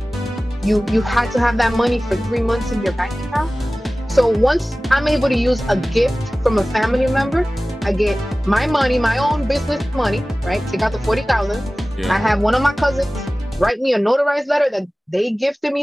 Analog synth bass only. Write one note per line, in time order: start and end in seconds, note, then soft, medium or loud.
0.13 0.29 G1 medium
0.63 0.78 G1 medium
1.12 1.28 G1 medium
1.62 1.78 D1 medium
2.12 2.27 G1 medium
2.61 2.77 F1 medium
3.11 3.26 G1 loud
3.60 3.76 A1 loud
4.10 4.26 A1 medium
4.59 4.75 A1 medium
5.09 5.25 A1 medium
5.59 5.74 E1 medium
6.08 6.24 A1 medium
6.58 6.74 G1 medium
7.07 7.23 A1 loud
7.57 7.73 A1 loud
8.06 8.22 A1 medium
8.56 8.72 A1 loud
9.06 9.21 A1 medium
9.55 9.71 E1 medium
10.05 10.21 A1 medium
10.54 10.70 G1 medium
11.04 11.20 A1 loud
11.54 11.69 G1 loud
12.03 12.19 G1 medium
12.53 12.69 G1 loud
13.02 13.18 G1 medium
13.52 13.68 D1 medium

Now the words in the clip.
you you had to have that money for three months in your bank account so once i'm able to use a gift from a family member i get my money my own business money right take out the 40000 yeah. i have one of my cousins write me a notarized letter that they gifted me